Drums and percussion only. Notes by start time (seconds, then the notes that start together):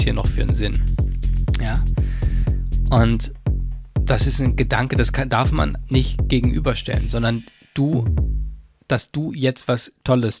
0.24 kick, open hi-hat, shaker
0.38 closed hi-hat, shaker
0.49 kick, shaker
0.74 open hi-hat, shaker
0.87 closed hi-hat, shaker
0.99 kick, shaker
1.12 closed hi-hat
1.23 open hi-hat, shaker
1.37 closed hi-hat, shaker
1.48 kick, shaker
1.62 closed hi-hat
1.73 open hi-hat, shaker
1.86 closed hi-hat, shaker
1.97 kick, shaker
2.11 closed hi-hat
2.22 kick, open hi-hat, shaker
2.36 closed hi-hat, shaker
2.47 kick, shaker
2.72 open hi-hat, shaker
2.86 closed hi-hat, shaker
2.97 kick
3.10 closed hi-hat
3.22 open hi-hat
3.35 closed hi-hat
3.46 kick
3.60 closed hi-hat
3.71 open hi-hat
3.85 closed hi-hat
3.96 kick
4.21 kick, open hi-hat
4.34 closed hi-hat
4.46 kick
4.70 open hi-hat
4.84 closed hi-hat
4.95 kick
5.09 closed hi-hat
5.20 open hi-hat
5.33 closed hi-hat
5.45 kick
5.58 kick
5.70 open hi-hat
5.83 closed hi-hat
5.94 kick
6.08 closed hi-hat
6.19 kick, open hi-hat
6.33 closed hi-hat
6.44 kick
6.58 closed hi-hat
6.69 open hi-hat
6.82 closed hi-hat
6.94 kick, crash
7.93 mid tom
8.06 floor tom
8.18 kick